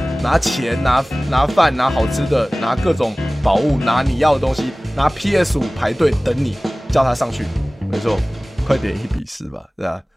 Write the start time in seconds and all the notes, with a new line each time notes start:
Already playing: D2 F#3 C4 E4
0.07 snare, closed hi-hat
0.19 D2, closed hi-hat
0.34 muted clean electric guitar stroke, kick, snare, closed hi-hat
0.45 F#3 C4 F#4, snare
0.59 muted clean electric guitar stroke
0.70 E2 F#3 C4 E4, closed hi-hat
0.85 muted clean electric guitar stroke, kick, closed hi-hat
0.97 muted clean electric guitar stroke, muted fingered electric bass stroke, closed hi-hat
1.11 D2 F#3 C4 F#4, snare, closed hi-hat
1.22 muted clean electric guitar stroke, snare, closed hi-hat
1.37 muted clean electric guitar stroke, kick, closed hi-hat
1.48 muted clean electric guitar stroke, muted fingered electric bass stroke, snare
1.63 C2, muted clean electric guitar stroke, closed hi-hat
1.75 open hi-hat
1.88 C#2 F#3 C4 E4, closed hi-hat
2.00 D2 F#3 C4 E4, kick, closed hi-hat
2.14 snare, closed hi-hat
2.26 D2, closed hi-hat
2.41 muted clean electric guitar stroke, closed hi-hat
2.52 F#3 C4 E4, snare
2.66 muted clean electric guitar stroke, closed hi-hat
2.77 F#2 F#3 C4 F#4, kick, closed hi-hat
2.92 muted clean electric guitar stroke, closed hi-hat
3.03 muted fingered electric bass stroke, muted clean electric guitar stroke, closed hi-hat
3.18 D2 F#3 C4 E4, snare
3.28 muted clean electric guitar stroke, snare, closed hi-hat
3.44 muted clean electric guitar stroke, kick, closed hi-hat
3.55 snare
3.69 D3, muted clean electric guitar stroke, kick, closed hi-hat
3.80 F#3 C4 E4, open hi-hat
3.95 F#1, muted clean electric guitar stroke, snare, closed hi-hat
4.06 G1, kick, closed hi-hat
4.20 snare
4.32 G1, closed hi-hat
4.47 kick, snare, closed hi-hat
4.58 snare
4.73 closed hi-hat
4.84 A1, closed hi-hat
4.98 kick, closed hi-hat
5.09 muted fingered electric bass stroke, closed hi-hat
5.24 G1, snare, closed hi-hat
5.35 snare, closed hi-hat
5.50 kick, closed hi-hat
5.61 muted fingered electric bass stroke, snare
5.76 F1, closed hi-hat
5.87 open hi-hat
6.01 F#1, closed hi-hat
6.12 G1, kick, closed hi-hat
6.26 snare, closed hi-hat
6.38 G1, closed hi-hat
6.52 snare, closed hi-hat
6.64 snare
6.90 B1, kick, closed hi-hat
7.04 closed hi-hat
7.15 closed hi-hat
7.30 G1, snare, closed hi-hat
7.41 E2, snare, closed hi-hat
7.56 D2, kick, closed hi-hat
7.81 G2
7.93 snare
8.07 G#1, snare
8.18 A1, kick, closed hi-hat
8.32 snare, closed hi-hat
8.43 closed hi-hat
8.58 C2, kick, snare, closed hi-hat
8.70 C#2, snare
8.84 closed hi-hat
8.96 closed hi-hat
9.10 A1, kick, closed hi-hat